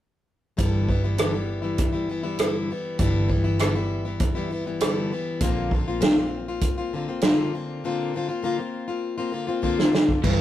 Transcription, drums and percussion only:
0.58 kick, closed hi-hat
0.89 kick
1.18 cross-stick, closed hi-hat
1.78 kick, closed hi-hat
2.39 cross-stick, closed hi-hat
2.99 kick, closed hi-hat
3.30 kick
3.59 cross-stick, closed hi-hat
4.20 kick, closed hi-hat
4.80 cross-stick, closed hi-hat
5.41 kick, closed hi-hat
5.71 kick
6.02 snare, closed hi-hat
6.61 kick, closed hi-hat
7.21 snare, closed hi-hat
9.63 kick
9.79 snare
9.94 snare
10.09 kick
10.24 kick, crash

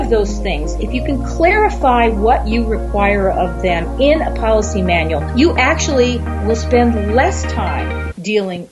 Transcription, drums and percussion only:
0.18 cabasa
0.64 cabasa
1.11 cabasa
1.58 cabasa
2.05 cabasa
2.29 cabasa
2.52 cabasa
2.99 cabasa
3.22 cabasa
3.46 cabasa
3.57 cabasa
3.69 cabasa
3.93 cabasa
4.04 cabasa
4.28 cabasa
4.40 cabasa
4.51 cabasa
4.86 cabasa
4.98 cabasa
5.10 cabasa
5.33 cabasa
5.45 cabasa
5.80 cabasa
5.92 cabasa
6.04 cabasa
6.27 cabasa
6.39 cabasa
6.50 cabasa
6.74 cabasa
6.85 cabasa
6.97 cabasa
7.21 cabasa
7.32 cabasa
7.44 cabasa
7.56 cabasa
7.68 cabasa
7.79 cabasa
7.91 cabasa

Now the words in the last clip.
of those things. If you can clarify what you require of them in a policy manual, you actually will spend less time dealing